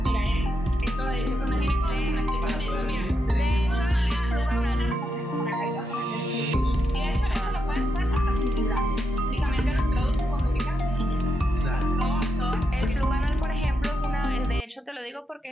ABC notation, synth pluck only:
X:1
M:4/4
L:1/8
Q:1/4=148
K:Eblyd
V:1 name="Synth pluck"
C2 g3 g C2- | C2 E g4 C | B,2 f3 f B,2- | B,2 D f4 B, |
C2 g3 g C2- | C2 E g4 C | A,2 f3 f A,2- | A,2 E f4 A, |
C2 g3 g C2 |]